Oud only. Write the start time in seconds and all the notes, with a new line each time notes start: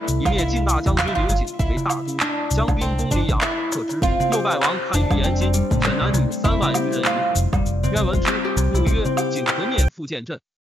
Already playing: E4
0.26 F4
0.38 E4
0.99 F4
1.08 E4
1.15 F4
1.59 E4
2.21 D4
2.81 C4
3.11 D4
3.42 E4
4.03 F4
4.94 D4
5.24 C4
5.85 C4
6.45 E4
7.06 F4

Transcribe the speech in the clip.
以灭晋大将军刘景为大都督，将兵攻黎阳，克之。又败王堪于延津，沈男女三万余人于河。渊闻之，怒曰：“景何面复见朕？